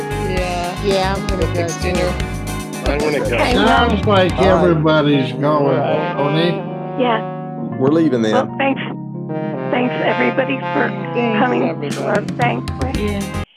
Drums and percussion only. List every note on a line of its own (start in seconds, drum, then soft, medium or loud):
0.11 open hi-hat medium
0.11 high conga medium
0.25 closed hi-hat soft
0.37 kick loud
0.37 crash loud
0.37 muted conga medium
0.50 closed hi-hat medium
0.64 closed hi-hat medium
0.64 muted conga soft
0.76 closed hi-hat soft
0.89 snare loud
0.89 high conga medium
1.03 closed hi-hat medium
1.15 closed hi-hat medium
1.15 muted conga soft
1.29 kick loud
1.29 snare soft
1.29 closed hi-hat medium
1.42 kick loud
1.42 closed hi-hat medium
1.55 closed hi-hat medium
1.69 closed hi-hat medium
1.69 muted conga soft
1.82 closed hi-hat medium
1.95 snare loud
1.95 high conga medium
2.07 snare soft
2.07 closed hi-hat medium
2.20 kick medium
2.20 open hi-hat medium
2.20 high conga medium
2.34 closed hi-hat soft
2.47 closed hi-hat medium
2.47 muted conga medium
2.60 closed hi-hat medium
2.73 closed hi-hat medium
2.73 muted conga medium
2.86 kick loud
2.86 closed hi-hat medium
3.00 snare loud
3.00 high conga medium
3.12 closed hi-hat medium
3.25 closed hi-hat medium
3.38 closed hi-hat soft
3.51 kick loud
3.51 snare medium
3.66 snare medium
3.77 high tom medium
3.77 muted conga medium
3.90 high tom medium
4.03 mid tom medium
4.03 high conga medium
4.17 mid tom medium
4.30 floor tom loud
4.30 high conga medium
4.43 floor tom medium
11.90 snare medium
12.15 high tom medium
12.29 high tom medium
12.42 mid tom medium
12.68 floor tom medium
12.81 floor tom loud
12.95 kick loud
12.95 closed hi-hat loud
12.95 muted conga medium
13.08 closed hi-hat medium
13.21 closed hi-hat medium
13.21 muted conga medium
13.34 closed hi-hat medium